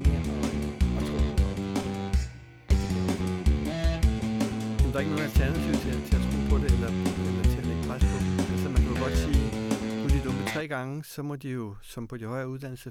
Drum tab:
CC |-------|----x--|x------|-------|
RD |xxxxxxx|xxxx---|-xxxxxx|xxxxxxx|
SD |-oo-o--|--o----|--o---o|-ooo---|
BD |o---o-o|o---o--|o---o-o|o---o--|

CC |-------|-------|x------|-------|
RD |xxxxxxx|xxxxxxx|-xxxxxx|xxxxxxx|
SD |--o-oo-|--oo---|--o-o-o|-oo--o-|
BD |o---o-o|o---o--|o---o-o|o---o--|